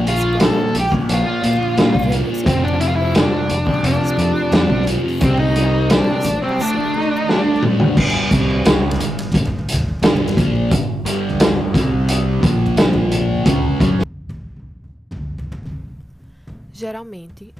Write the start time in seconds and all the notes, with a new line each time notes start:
Already playing: A#1
0.04 A#2 F3 A#3, closed hi-hat
0.08 F4
0.39 A#2 F3 A#3 A4, snare, closed hi-hat
0.74 A#1, muted distorted electric guitar stroke, closed hi-hat
0.80 G4
0.91 F3 A#3, kick
1.09 A#1, closed hi-hat
1.14 F4
1.25 F3 A#3
1.41 A#2 F3 A#3, closed hi-hat
1.75 A#2 F3 A#3, snare, closed hi-hat
1.92 C2 F3 A#3, kick
2.09 A#2 F3 A#3, closed hi-hat
2.27 F3 A#3
2.45 F1 F2 C3 F3 C4, kick, closed hi-hat
2.63 D4
2.79 F2 C3 F3 E4, closed hi-hat
2.88 F4
2.95 E4
3.13 F2 C3 F3 D4, snare, closed hi-hat
3.49 F1, muted distorted electric guitar stroke, closed hi-hat
3.65 C3 F3, kick
3.83 F1 D4, closed hi-hat
3.99 C3 F3
4.16 F2 C3 F3, closed hi-hat
4.51 F2 C3 F3, snare, closed hi-hat
4.69 B1 C3 F3, kick
4.86 F2 C3 F3, closed hi-hat
5.03 C3 F3
5.20 C2 C3 G3 C4, kick, closed hi-hat
5.39 D#4
5.54 C3 G3 C4, closed hi-hat
5.90 C3 G3 C4 D4, snare, closed hi-hat
6.24 A1, muted distorted electric guitar stroke, closed hi-hat
6.42 G3 C4
6.60 D3 A3 D4
6.76 A3 D4
6.93 D3 A3 D4
7.28 D3 A3 D4, snare
7.45 A3 D4
7.62 D3 A3 D4, mid tom
7.80 A3 D4, floor tom
7.97 G1 G2 D3 G3, kick, crash
8.31 C2 C3 G3 C4, kick, closed hi-hat
8.65 C#2 C#3 G#3 C#4, snare, closed hi-hat
8.99 G1 G2 D3, closed hi-hat
9.34 kick, closed hi-hat
9.69 closed hi-hat
10.02 G1 G2 D3 G3, snare, closed hi-hat
10.37 A#1 A#2 F3 A#3, kick, closed hi-hat
10.71 G1 G2 D3, kick, closed hi-hat
11.05 G1 G2 D3 G3, closed hi-hat
11.40 snare, closed hi-hat
11.74 C2 C3 G3 C4, kick, snare, closed hi-hat
12.09 closed hi-hat
12.41 A#1 A#2 F3 A#3, kick, closed hi-hat
12.77 snare, closed hi-hat
13.12 closed hi-hat
13.45 C#2 C#3 G#3 C#4, kick, closed hi-hat
13.80 F#2 F#3 C#4 F#4, kick, closed hi-hat
13.99 snare